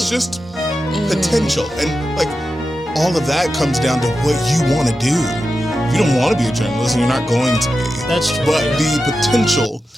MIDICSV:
0, 0, Header, 1, 8, 480
1, 0, Start_track
1, 0, Key_signature, -6, "minor"
1, 0, Tempo, 577478
1, 469, Time_signature, 3, 2, 24, 8
1, 3336, Tempo, 570342
1, 8086, End_track
2, 0, Start_track
2, 0, Title_t, "Violin section"
2, 0, Program_c, 0, 48
2, 475, Note_on_c, 0, 87, 103
2, 584, Note_off_c, 0, 87, 0
2, 604, Note_on_c, 0, 85, 97
2, 715, Note_on_c, 0, 83, 95
2, 717, Note_off_c, 0, 85, 0
2, 948, Note_off_c, 0, 83, 0
2, 957, Note_on_c, 0, 82, 80
2, 1189, Note_off_c, 0, 82, 0
2, 1201, Note_on_c, 0, 85, 87
2, 1315, Note_off_c, 0, 85, 0
2, 1324, Note_on_c, 0, 83, 76
2, 1435, Note_on_c, 0, 82, 103
2, 1436, Note_off_c, 0, 83, 0
2, 1481, Note_off_c, 0, 82, 0
2, 1554, Note_on_c, 0, 78, 88
2, 1668, Note_off_c, 0, 78, 0
2, 1673, Note_on_c, 0, 80, 86
2, 1909, Note_off_c, 0, 80, 0
2, 1913, Note_on_c, 0, 78, 100
2, 2147, Note_off_c, 0, 78, 0
2, 2148, Note_on_c, 0, 82, 90
2, 2379, Note_off_c, 0, 82, 0
2, 2385, Note_on_c, 0, 80, 102
2, 2502, Note_off_c, 0, 80, 0
2, 2507, Note_on_c, 0, 78, 81
2, 2620, Note_off_c, 0, 78, 0
2, 2622, Note_on_c, 0, 77, 84
2, 2855, Note_off_c, 0, 77, 0
2, 2866, Note_on_c, 0, 75, 121
2, 2980, Note_off_c, 0, 75, 0
2, 2988, Note_on_c, 0, 77, 105
2, 3101, Note_on_c, 0, 78, 99
2, 3102, Note_off_c, 0, 77, 0
2, 3167, Note_off_c, 0, 78, 0
2, 3337, Note_on_c, 0, 82, 112
2, 3385, Note_off_c, 0, 82, 0
2, 3469, Note_on_c, 0, 80, 100
2, 3580, Note_off_c, 0, 80, 0
2, 3583, Note_on_c, 0, 78, 99
2, 3815, Note_off_c, 0, 78, 0
2, 3821, Note_on_c, 0, 77, 104
2, 4052, Note_off_c, 0, 77, 0
2, 4059, Note_on_c, 0, 80, 93
2, 4106, Note_off_c, 0, 80, 0
2, 4185, Note_on_c, 0, 78, 81
2, 4296, Note_off_c, 0, 78, 0
2, 4296, Note_on_c, 0, 77, 114
2, 4529, Note_off_c, 0, 77, 0
2, 4537, Note_on_c, 0, 75, 100
2, 4769, Note_off_c, 0, 75, 0
2, 4774, Note_on_c, 0, 73, 107
2, 5012, Note_off_c, 0, 73, 0
2, 5016, Note_on_c, 0, 78, 110
2, 5249, Note_off_c, 0, 78, 0
2, 5255, Note_on_c, 0, 77, 88
2, 5373, Note_off_c, 0, 77, 0
2, 5382, Note_on_c, 0, 75, 96
2, 5496, Note_off_c, 0, 75, 0
2, 5497, Note_on_c, 0, 73, 107
2, 5728, Note_off_c, 0, 73, 0
2, 5737, Note_on_c, 0, 71, 127
2, 5853, Note_off_c, 0, 71, 0
2, 5854, Note_on_c, 0, 73, 110
2, 5968, Note_off_c, 0, 73, 0
2, 5970, Note_on_c, 0, 75, 97
2, 6088, Note_off_c, 0, 75, 0
2, 6102, Note_on_c, 0, 82, 111
2, 6209, Note_on_c, 0, 87, 125
2, 6214, Note_off_c, 0, 82, 0
2, 6328, Note_off_c, 0, 87, 0
2, 6335, Note_on_c, 0, 85, 112
2, 6450, Note_on_c, 0, 83, 106
2, 6451, Note_off_c, 0, 85, 0
2, 6517, Note_off_c, 0, 83, 0
2, 6684, Note_on_c, 0, 83, 99
2, 6751, Note_off_c, 0, 83, 0
2, 6929, Note_on_c, 0, 87, 108
2, 6977, Note_off_c, 0, 87, 0
2, 7060, Note_on_c, 0, 85, 102
2, 7173, Note_off_c, 0, 85, 0
2, 7181, Note_on_c, 0, 86, 127
2, 7227, Note_off_c, 0, 86, 0
2, 7310, Note_on_c, 0, 87, 114
2, 7354, Note_off_c, 0, 87, 0
2, 7421, Note_on_c, 0, 89, 105
2, 7534, Note_off_c, 0, 89, 0
2, 7553, Note_on_c, 0, 90, 116
2, 7659, Note_on_c, 0, 92, 118
2, 7663, Note_off_c, 0, 90, 0
2, 7774, Note_off_c, 0, 92, 0
2, 7788, Note_on_c, 0, 90, 118
2, 7834, Note_off_c, 0, 90, 0
2, 7901, Note_on_c, 0, 89, 114
2, 8086, Note_off_c, 0, 89, 0
2, 8086, End_track
3, 0, Start_track
3, 0, Title_t, "Violin"
3, 0, Program_c, 1, 40
3, 466, Note_on_c, 1, 75, 86
3, 580, Note_off_c, 1, 75, 0
3, 593, Note_on_c, 1, 73, 69
3, 640, Note_off_c, 1, 73, 0
3, 709, Note_on_c, 1, 71, 77
3, 945, Note_off_c, 1, 71, 0
3, 951, Note_on_c, 1, 70, 75
3, 1189, Note_on_c, 1, 73, 79
3, 1202, Note_off_c, 1, 70, 0
3, 1309, Note_off_c, 1, 73, 0
3, 1316, Note_on_c, 1, 71, 76
3, 1430, Note_off_c, 1, 71, 0
3, 1434, Note_on_c, 1, 70, 82
3, 1553, Note_on_c, 1, 66, 83
3, 1565, Note_off_c, 1, 70, 0
3, 1670, Note_on_c, 1, 68, 81
3, 1683, Note_off_c, 1, 66, 0
3, 1901, Note_on_c, 1, 66, 78
3, 1913, Note_off_c, 1, 68, 0
3, 2133, Note_off_c, 1, 66, 0
3, 2138, Note_on_c, 1, 70, 76
3, 2380, Note_on_c, 1, 68, 83
3, 2392, Note_off_c, 1, 70, 0
3, 2495, Note_off_c, 1, 68, 0
3, 2500, Note_on_c, 1, 66, 73
3, 2548, Note_off_c, 1, 66, 0
3, 2623, Note_on_c, 1, 65, 70
3, 2689, Note_off_c, 1, 65, 0
3, 2862, Note_on_c, 1, 63, 89
3, 2909, Note_off_c, 1, 63, 0
3, 2979, Note_on_c, 1, 65, 76
3, 3094, Note_on_c, 1, 66, 86
3, 3106, Note_off_c, 1, 65, 0
3, 3334, Note_off_c, 1, 66, 0
3, 3338, Note_on_c, 1, 70, 85
3, 3450, Note_off_c, 1, 70, 0
3, 3455, Note_on_c, 1, 68, 75
3, 3572, Note_off_c, 1, 68, 0
3, 3577, Note_on_c, 1, 66, 79
3, 3811, Note_off_c, 1, 66, 0
3, 3820, Note_on_c, 1, 65, 88
3, 4054, Note_on_c, 1, 68, 76
3, 4067, Note_off_c, 1, 65, 0
3, 4170, Note_on_c, 1, 66, 74
3, 4182, Note_off_c, 1, 68, 0
3, 4298, Note_on_c, 1, 65, 91
3, 4311, Note_off_c, 1, 66, 0
3, 4530, Note_off_c, 1, 65, 0
3, 4535, Note_on_c, 1, 63, 79
3, 4776, Note_on_c, 1, 61, 88
3, 4789, Note_off_c, 1, 63, 0
3, 5019, Note_on_c, 1, 66, 90
3, 5032, Note_off_c, 1, 61, 0
3, 5259, Note_on_c, 1, 65, 85
3, 5272, Note_off_c, 1, 66, 0
3, 5372, Note_off_c, 1, 65, 0
3, 5377, Note_on_c, 1, 63, 84
3, 5423, Note_off_c, 1, 63, 0
3, 5498, Note_on_c, 1, 61, 91
3, 5738, Note_on_c, 1, 59, 97
3, 5751, Note_off_c, 1, 61, 0
3, 5850, Note_off_c, 1, 59, 0
3, 5855, Note_on_c, 1, 61, 80
3, 5976, Note_on_c, 1, 63, 88
3, 5989, Note_off_c, 1, 61, 0
3, 6092, Note_off_c, 1, 63, 0
3, 6097, Note_on_c, 1, 70, 94
3, 6143, Note_off_c, 1, 70, 0
3, 6213, Note_on_c, 1, 75, 100
3, 6327, Note_off_c, 1, 75, 0
3, 6341, Note_on_c, 1, 73, 88
3, 6457, Note_on_c, 1, 71, 100
3, 6470, Note_off_c, 1, 73, 0
3, 6688, Note_off_c, 1, 71, 0
3, 6693, Note_on_c, 1, 71, 86
3, 6932, Note_on_c, 1, 75, 96
3, 6945, Note_off_c, 1, 71, 0
3, 7053, Note_on_c, 1, 73, 94
3, 7066, Note_off_c, 1, 75, 0
3, 7172, Note_off_c, 1, 73, 0
3, 7177, Note_on_c, 1, 74, 95
3, 7297, Note_on_c, 1, 75, 94
3, 7310, Note_off_c, 1, 74, 0
3, 7407, Note_off_c, 1, 75, 0
3, 7412, Note_on_c, 1, 77, 97
3, 7530, Note_off_c, 1, 77, 0
3, 7535, Note_on_c, 1, 78, 109
3, 7649, Note_off_c, 1, 78, 0
3, 7654, Note_on_c, 1, 80, 102
3, 7781, Note_on_c, 1, 78, 90
3, 7794, Note_off_c, 1, 80, 0
3, 7897, Note_on_c, 1, 77, 94
3, 7909, Note_off_c, 1, 78, 0
3, 8086, Note_off_c, 1, 77, 0
3, 8086, End_track
4, 0, Start_track
4, 0, Title_t, "Violin section"
4, 0, Program_c, 2, 48
4, 468, Note_on_c, 2, 75, 103
4, 580, Note_off_c, 2, 75, 0
4, 584, Note_on_c, 2, 73, 87
4, 705, Note_on_c, 2, 71, 84
4, 707, Note_off_c, 2, 73, 0
4, 945, Note_on_c, 2, 70, 81
4, 948, Note_off_c, 2, 71, 0
4, 1188, Note_off_c, 2, 70, 0
4, 1191, Note_on_c, 2, 73, 73
4, 1310, Note_off_c, 2, 73, 0
4, 1312, Note_on_c, 2, 71, 58
4, 1428, Note_off_c, 2, 71, 0
4, 1431, Note_on_c, 2, 70, 96
4, 1479, Note_off_c, 2, 70, 0
4, 1549, Note_on_c, 2, 66, 70
4, 1596, Note_off_c, 2, 66, 0
4, 1670, Note_on_c, 2, 68, 87
4, 1902, Note_off_c, 2, 68, 0
4, 1908, Note_on_c, 2, 66, 89
4, 1974, Note_off_c, 2, 66, 0
4, 2147, Note_on_c, 2, 70, 83
4, 2213, Note_off_c, 2, 70, 0
4, 2383, Note_on_c, 2, 68, 86
4, 2430, Note_off_c, 2, 68, 0
4, 2503, Note_on_c, 2, 66, 83
4, 2550, Note_off_c, 2, 66, 0
4, 2623, Note_on_c, 2, 65, 81
4, 2855, Note_off_c, 2, 65, 0
4, 2861, Note_on_c, 2, 63, 95
4, 2977, Note_off_c, 2, 63, 0
4, 2984, Note_on_c, 2, 65, 77
4, 3101, Note_off_c, 2, 65, 0
4, 3103, Note_on_c, 2, 66, 97
4, 3334, Note_off_c, 2, 66, 0
4, 3339, Note_on_c, 2, 70, 112
4, 3458, Note_off_c, 2, 70, 0
4, 3462, Note_on_c, 2, 68, 80
4, 3509, Note_off_c, 2, 68, 0
4, 3585, Note_on_c, 2, 66, 93
4, 3815, Note_off_c, 2, 66, 0
4, 3819, Note_on_c, 2, 65, 81
4, 4056, Note_off_c, 2, 65, 0
4, 4058, Note_on_c, 2, 68, 78
4, 4175, Note_off_c, 2, 68, 0
4, 4176, Note_on_c, 2, 66, 69
4, 4223, Note_off_c, 2, 66, 0
4, 4291, Note_on_c, 2, 65, 93
4, 4527, Note_off_c, 2, 65, 0
4, 4536, Note_on_c, 2, 63, 97
4, 4773, Note_on_c, 2, 61, 103
4, 4774, Note_off_c, 2, 63, 0
4, 5012, Note_off_c, 2, 61, 0
4, 5016, Note_on_c, 2, 66, 91
4, 5248, Note_off_c, 2, 66, 0
4, 5253, Note_on_c, 2, 65, 82
4, 5372, Note_off_c, 2, 65, 0
4, 5373, Note_on_c, 2, 63, 86
4, 5486, Note_on_c, 2, 61, 89
4, 5492, Note_off_c, 2, 63, 0
4, 5725, Note_on_c, 2, 59, 111
4, 5728, Note_off_c, 2, 61, 0
4, 5844, Note_on_c, 2, 61, 84
4, 5847, Note_off_c, 2, 59, 0
4, 5962, Note_on_c, 2, 63, 99
4, 5963, Note_off_c, 2, 61, 0
4, 6084, Note_off_c, 2, 63, 0
4, 6084, Note_on_c, 2, 70, 89
4, 6200, Note_on_c, 2, 75, 114
4, 6205, Note_off_c, 2, 70, 0
4, 6321, Note_off_c, 2, 75, 0
4, 6322, Note_on_c, 2, 73, 92
4, 6440, Note_on_c, 2, 71, 90
4, 6444, Note_off_c, 2, 73, 0
4, 6673, Note_off_c, 2, 71, 0
4, 6683, Note_on_c, 2, 71, 101
4, 6922, Note_off_c, 2, 71, 0
4, 6924, Note_on_c, 2, 75, 96
4, 7042, Note_on_c, 2, 73, 98
4, 7045, Note_off_c, 2, 75, 0
4, 7164, Note_off_c, 2, 73, 0
4, 7166, Note_on_c, 2, 74, 110
4, 7283, Note_on_c, 2, 75, 94
4, 7289, Note_off_c, 2, 74, 0
4, 7407, Note_on_c, 2, 77, 108
4, 7408, Note_off_c, 2, 75, 0
4, 7525, Note_on_c, 2, 78, 94
4, 7529, Note_off_c, 2, 77, 0
4, 7646, Note_on_c, 2, 80, 103
4, 7649, Note_off_c, 2, 78, 0
4, 7763, Note_on_c, 2, 78, 89
4, 7770, Note_off_c, 2, 80, 0
4, 7813, Note_off_c, 2, 78, 0
4, 7891, Note_on_c, 2, 77, 102
4, 8086, Note_off_c, 2, 77, 0
4, 8086, End_track
5, 0, Start_track
5, 0, Title_t, "Viola section"
5, 0, Program_c, 3, 48
5, 0, Note_on_c, 3, 58, 67
5, 276, Note_off_c, 3, 58, 0
5, 467, Note_on_c, 3, 58, 70
5, 534, Note_off_c, 3, 58, 0
5, 711, Note_on_c, 3, 58, 60
5, 777, Note_off_c, 3, 58, 0
5, 946, Note_on_c, 3, 58, 65
5, 1012, Note_off_c, 3, 58, 0
5, 1186, Note_on_c, 3, 58, 62
5, 1253, Note_off_c, 3, 58, 0
5, 1424, Note_on_c, 3, 58, 60
5, 1490, Note_off_c, 3, 58, 0
5, 1663, Note_on_c, 3, 58, 66
5, 1730, Note_off_c, 3, 58, 0
5, 1900, Note_on_c, 3, 58, 61
5, 1966, Note_off_c, 3, 58, 0
5, 2138, Note_on_c, 3, 58, 66
5, 2204, Note_off_c, 3, 58, 0
5, 2373, Note_on_c, 3, 58, 64
5, 2439, Note_off_c, 3, 58, 0
5, 2617, Note_on_c, 3, 58, 64
5, 2683, Note_off_c, 3, 58, 0
5, 2853, Note_on_c, 3, 58, 60
5, 2919, Note_off_c, 3, 58, 0
5, 3095, Note_on_c, 3, 58, 61
5, 3161, Note_off_c, 3, 58, 0
5, 3339, Note_on_c, 3, 61, 67
5, 3407, Note_off_c, 3, 61, 0
5, 3583, Note_on_c, 3, 61, 69
5, 3650, Note_off_c, 3, 61, 0
5, 3814, Note_on_c, 3, 61, 78
5, 3881, Note_off_c, 3, 61, 0
5, 4058, Note_on_c, 3, 61, 66
5, 4126, Note_off_c, 3, 61, 0
5, 4295, Note_on_c, 3, 63, 72
5, 4363, Note_off_c, 3, 63, 0
5, 4534, Note_on_c, 3, 63, 71
5, 4601, Note_off_c, 3, 63, 0
5, 4774, Note_on_c, 3, 61, 78
5, 4842, Note_off_c, 3, 61, 0
5, 5013, Note_on_c, 3, 61, 77
5, 5080, Note_off_c, 3, 61, 0
5, 5254, Note_on_c, 3, 61, 75
5, 5322, Note_off_c, 3, 61, 0
5, 5489, Note_on_c, 3, 61, 70
5, 5557, Note_off_c, 3, 61, 0
5, 5728, Note_on_c, 3, 61, 72
5, 5796, Note_off_c, 3, 61, 0
5, 5967, Note_on_c, 3, 61, 72
5, 6034, Note_off_c, 3, 61, 0
5, 6205, Note_on_c, 3, 63, 76
5, 7136, Note_off_c, 3, 63, 0
5, 7173, Note_on_c, 3, 65, 85
5, 8086, Note_off_c, 3, 65, 0
5, 8086, End_track
6, 0, Start_track
6, 0, Title_t, "Harpsichord"
6, 0, Program_c, 4, 6
6, 0, Note_on_c, 4, 53, 59
6, 0, Note_on_c, 4, 63, 50
6, 431, Note_off_c, 4, 63, 0
6, 435, Note_off_c, 4, 53, 0
6, 446, Note_on_c, 4, 58, 52
6, 460, Note_on_c, 4, 63, 56
6, 469, Note_on_c, 4, 51, 58
6, 869, Note_off_c, 4, 51, 0
6, 949, Note_on_c, 4, 51, 62
6, 1347, Note_off_c, 4, 51, 0
6, 1389, Note_off_c, 4, 58, 0
6, 1396, Note_off_c, 4, 63, 0
6, 1400, Note_on_c, 4, 58, 55
6, 1414, Note_on_c, 4, 65, 55
6, 1426, Note_on_c, 4, 50, 57
6, 1823, Note_off_c, 4, 50, 0
6, 1865, Note_off_c, 4, 58, 0
6, 1875, Note_on_c, 4, 58, 60
6, 1883, Note_off_c, 4, 65, 0
6, 1889, Note_on_c, 4, 63, 61
6, 1902, Note_on_c, 4, 51, 64
6, 2299, Note_off_c, 4, 51, 0
6, 2382, Note_on_c, 4, 51, 68
6, 2778, Note_off_c, 4, 51, 0
6, 2859, Note_on_c, 4, 51, 60
6, 3255, Note_off_c, 4, 51, 0
6, 3287, Note_off_c, 4, 58, 0
6, 3294, Note_off_c, 4, 63, 0
6, 3300, Note_on_c, 4, 58, 55
6, 3312, Note_on_c, 4, 61, 51
6, 3322, Note_on_c, 4, 65, 56
6, 3334, Note_on_c, 4, 46, 60
6, 3734, Note_off_c, 4, 46, 0
6, 3816, Note_on_c, 4, 46, 69
6, 4212, Note_off_c, 4, 46, 0
6, 4246, Note_off_c, 4, 58, 0
6, 4252, Note_off_c, 4, 61, 0
6, 4257, Note_off_c, 4, 65, 0
6, 4261, Note_on_c, 4, 60, 60
6, 4271, Note_on_c, 4, 63, 60
6, 4284, Note_on_c, 4, 65, 59
6, 4297, Note_on_c, 4, 45, 61
6, 4693, Note_off_c, 4, 45, 0
6, 4740, Note_on_c, 4, 58, 58
6, 4741, Note_off_c, 4, 60, 0
6, 4746, Note_off_c, 4, 63, 0
6, 4753, Note_off_c, 4, 65, 0
6, 4755, Note_on_c, 4, 61, 63
6, 4768, Note_on_c, 4, 65, 63
6, 4780, Note_on_c, 4, 46, 65
6, 5173, Note_off_c, 4, 46, 0
6, 5255, Note_on_c, 4, 46, 69
6, 5651, Note_off_c, 4, 46, 0
6, 5730, Note_on_c, 4, 46, 70
6, 6125, Note_off_c, 4, 46, 0
6, 6157, Note_off_c, 4, 58, 0
6, 6165, Note_off_c, 4, 61, 0
6, 6170, Note_on_c, 4, 56, 60
6, 6171, Note_off_c, 4, 65, 0
6, 6183, Note_on_c, 4, 63, 67
6, 6193, Note_on_c, 4, 68, 63
6, 6206, Note_on_c, 4, 47, 73
6, 6654, Note_off_c, 4, 47, 0
6, 6683, Note_on_c, 4, 44, 80
6, 7123, Note_off_c, 4, 56, 0
6, 7129, Note_off_c, 4, 63, 0
6, 7131, Note_on_c, 4, 58, 61
6, 7135, Note_off_c, 4, 44, 0
6, 7135, Note_off_c, 4, 68, 0
6, 7145, Note_on_c, 4, 62, 65
6, 7156, Note_on_c, 4, 65, 66
6, 7170, Note_on_c, 4, 46, 65
6, 7602, Note_off_c, 4, 58, 0
6, 7612, Note_off_c, 4, 62, 0
6, 7613, Note_on_c, 4, 58, 59
6, 7618, Note_off_c, 4, 46, 0
6, 7622, Note_on_c, 4, 62, 65
6, 7625, Note_off_c, 4, 65, 0
6, 7636, Note_on_c, 4, 65, 60
6, 7647, Note_on_c, 4, 44, 75
6, 8086, Note_off_c, 4, 44, 0
6, 8086, Note_off_c, 4, 58, 0
6, 8086, Note_off_c, 4, 62, 0
6, 8086, Note_off_c, 4, 65, 0
6, 8086, End_track
7, 0, Start_track
7, 0, Title_t, "Cello section"
7, 0, Program_c, 5, 48
7, 0, Note_on_c, 5, 53, 69
7, 470, Note_off_c, 5, 53, 0
7, 471, Note_on_c, 5, 51, 82
7, 895, Note_off_c, 5, 51, 0
7, 951, Note_on_c, 5, 51, 69
7, 1373, Note_off_c, 5, 51, 0
7, 1436, Note_on_c, 5, 50, 77
7, 1853, Note_off_c, 5, 50, 0
7, 1907, Note_on_c, 5, 51, 84
7, 2326, Note_off_c, 5, 51, 0
7, 2382, Note_on_c, 5, 51, 81
7, 2802, Note_off_c, 5, 51, 0
7, 2858, Note_on_c, 5, 51, 79
7, 3280, Note_off_c, 5, 51, 0
7, 3335, Note_on_c, 5, 46, 97
7, 3759, Note_off_c, 5, 46, 0
7, 3814, Note_on_c, 5, 46, 86
7, 4236, Note_off_c, 5, 46, 0
7, 4290, Note_on_c, 5, 45, 89
7, 4714, Note_off_c, 5, 45, 0
7, 4774, Note_on_c, 5, 46, 95
7, 5195, Note_off_c, 5, 46, 0
7, 5253, Note_on_c, 5, 46, 83
7, 5675, Note_off_c, 5, 46, 0
7, 5727, Note_on_c, 5, 46, 78
7, 6149, Note_off_c, 5, 46, 0
7, 6206, Note_on_c, 5, 47, 93
7, 6653, Note_off_c, 5, 47, 0
7, 6686, Note_on_c, 5, 44, 88
7, 7160, Note_off_c, 5, 44, 0
7, 7169, Note_on_c, 5, 46, 90
7, 7642, Note_off_c, 5, 46, 0
7, 7651, Note_on_c, 5, 44, 91
7, 8086, Note_off_c, 5, 44, 0
7, 8086, End_track
8, 0, Start_track
8, 0, Title_t, "Double bass section"
8, 0, Program_c, 6, 48
8, 0, Note_on_c, 6, 41, 64
8, 467, Note_off_c, 6, 41, 0
8, 469, Note_on_c, 6, 39, 73
8, 894, Note_off_c, 6, 39, 0
8, 949, Note_on_c, 6, 39, 83
8, 1372, Note_off_c, 6, 39, 0
8, 1427, Note_on_c, 6, 38, 82
8, 1848, Note_off_c, 6, 38, 0
8, 1904, Note_on_c, 6, 39, 88
8, 2325, Note_off_c, 6, 39, 0
8, 2381, Note_on_c, 6, 39, 86
8, 2801, Note_off_c, 6, 39, 0
8, 2858, Note_on_c, 6, 39, 76
8, 3279, Note_off_c, 6, 39, 0
8, 3337, Note_on_c, 6, 34, 86
8, 3760, Note_off_c, 6, 34, 0
8, 3818, Note_on_c, 6, 34, 87
8, 4238, Note_off_c, 6, 34, 0
8, 4296, Note_on_c, 6, 33, 81
8, 4717, Note_off_c, 6, 33, 0
8, 4774, Note_on_c, 6, 34, 90
8, 5195, Note_off_c, 6, 34, 0
8, 5252, Note_on_c, 6, 34, 91
8, 5674, Note_off_c, 6, 34, 0
8, 5729, Note_on_c, 6, 34, 83
8, 6150, Note_off_c, 6, 34, 0
8, 6213, Note_on_c, 6, 35, 97
8, 6657, Note_off_c, 6, 35, 0
8, 6689, Note_on_c, 6, 32, 93
8, 7162, Note_off_c, 6, 32, 0
8, 7171, Note_on_c, 6, 34, 74
8, 7643, Note_off_c, 6, 34, 0
8, 7651, Note_on_c, 6, 32, 92
8, 8086, Note_off_c, 6, 32, 0
8, 8086, End_track
0, 0, End_of_file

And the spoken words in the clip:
it's just mm. potential, and like all of that comes down to what you want to do. If you don't want to be a journalist, and you're not going to be, That's true, But yeah. the potential